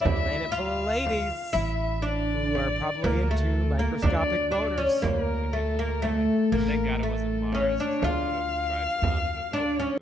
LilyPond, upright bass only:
\new Staff \with { instrumentName = "Upright bass" } { \clef bass \time 10/8 \tempo 4 = 60 d,4. a,,4. d,4 d,4 | d,4. a,,4. d,4 d,4 | }